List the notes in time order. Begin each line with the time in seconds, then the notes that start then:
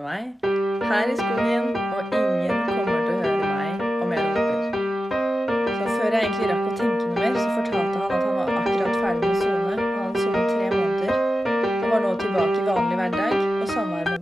0.43 G3 G4 G5
0.81 A#3 A#4 D5
1.18 G3 G4 G5
1.37 A#3 A#4 D#5
1.74 G3 G4 G5
2.12 C4 C5 D#5
2.49 A#3 A#4 D5
2.68 G3 G4 G5
2.87 A#3 A#4 D5
3.24 G3 G4 G5
3.42 G3 G4 G5
3.79 A#3 A#4 D5
4.16 G3 G4 G5
4.35 A#3 A#4 D#5
4.73 G3 G4 G5
5.11 C4 C5 D#5
5.48 A#3 A#4 D5
5.66 G3 G4 G5
5.85 A#3 A#4 D5
6.23 G3 G4 G5
6.42 G3 G4 G5
6.79 A#3 A#4 D5
7.16 G3 G4 G5
7.35 A#3 A#4 D#5
7.72 G3 G4 G5
8.10 C4 C5 D#5
8.47 A#3 A#4 D5
8.66 G3 G4 G5
8.85 A#3 A#4 D5
9.22 G3 G4 G5
9.40 G3 G4 G5
9.77 A#3 A#4 D5
10.15 G3 G4 G5
10.34 A#3 A#4 D#5
10.71 G3 G4 G5
11.08 C4 C5 D#5
11.45 A#3 A#4 D5
11.63 G3 G4 G5
11.82 A#3 A#4 D5
12.19 G3 G4 G5
12.38 G3 G4 G5
12.76 A#3 A#4 A#5
13.13 D#4 D#5 D#6
13.31 G3 G4 G5
13.69 D#4 D#5 D#6
14.06 G4 G5 G6